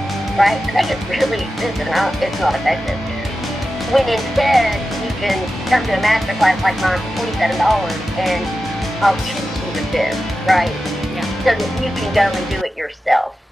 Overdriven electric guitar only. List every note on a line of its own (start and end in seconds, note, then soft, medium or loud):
0.00 0.63 G5 loud
1.97 2.53 D5 medium
2.53 3.06 E5 loud
3.10 3.27 D5 medium
3.29 3.45 A4 loud
3.47 3.64 D5 medium
3.64 3.99 E5 medium
4.01 5.09 E5 loud
5.30 5.84 A5 loud
5.88 6.05 G5 medium
6.07 6.24 E5 loud
6.24 6.42 A4 loud
6.80 7.33 A5 loud
7.36 7.55 G5 loud
7.55 7.72 E5 loud
7.72 7.90 A4 loud
8.29 8.45 A5 loud
8.45 8.81 G5 loud
8.83 9.19 E5 loud
9.00 9.71 C4 medium
9.00 9.77 C5 medium
9.74 9.92 D4 medium
9.74 9.93 D5 loud
9.94 10.28 E4 loud
9.94 10.32 E5 loud
10.29 10.64 C4 medium
10.29 10.65 C5 medium
10.66 11.18 B3 medium
10.66 10.78 C5 loud
10.78 11.21 B4 loud
11.21 11.92 C4 medium
11.21 11.95 C5 loud
11.95 12.61 C4 medium
11.95 12.61 C5 loud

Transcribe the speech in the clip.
Mhm. right? But that gets really expensive, and I don't, it's not effective. When Right. instead you can come to a master class like mine for twenty seven dollars, and I'll teach you to fish, right? Yeah. So that you can go and do it yourself,